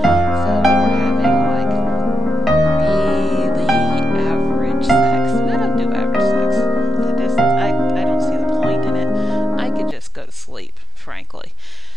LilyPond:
\new Staff \with { instrumentName = "Grand piano" } { \time 4/4 \key aes \major \tempo 4 = 98 << { f''4 g''4 f''2 | ees''2 g''2 | f''2 ees''2 | f''2 ees''2 | } \\ { \tuplet 3/2 { f,8 c'8 aes8 c'8 bes8 c'8 c8 c'8 aes8 c'8 bes8 c'8 } | \tuplet 3/2 { ees,8 des'8 g8 des'8 c'8 des'8 bes,8 des'8 g8 des'8 c'8 des'8 } | \tuplet 3/2 { c8 c'8 bes8 c'8 bes8 c'8 g8 c'8 bes8 c'8 bes8 c'8 } | \tuplet 3/2 { c8 ees'8 c'8 ees'8 des'8 ees'8 c8 c'8 aes8 ees'8 des'8 ees'8 } | } >> }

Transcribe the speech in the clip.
So we were having like really average sex. And I don't do average sex. I just I I don't see the point in it. I could just go to sleep, frankly.